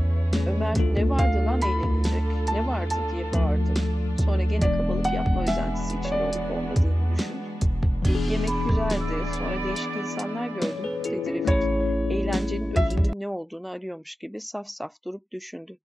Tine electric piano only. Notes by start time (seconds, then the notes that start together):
Already playing: E3 A3 C#4 G#4
0.32 E3 A3 C#4 G#4
0.74 E3 A3
0.78 D4 F4 A4
3.32 F3 A3 D4 A4
4.59 E3 B3 D4
4.65 G#3
8.02 E3 B3
8.06 D4 F#4
8.15 G#4
10.62 C#5
10.84 G#4 B4
11.05 E4 G#4
11.26 C#4 E4
11.45 A3 C#4 E4
11.49 G#4 C#5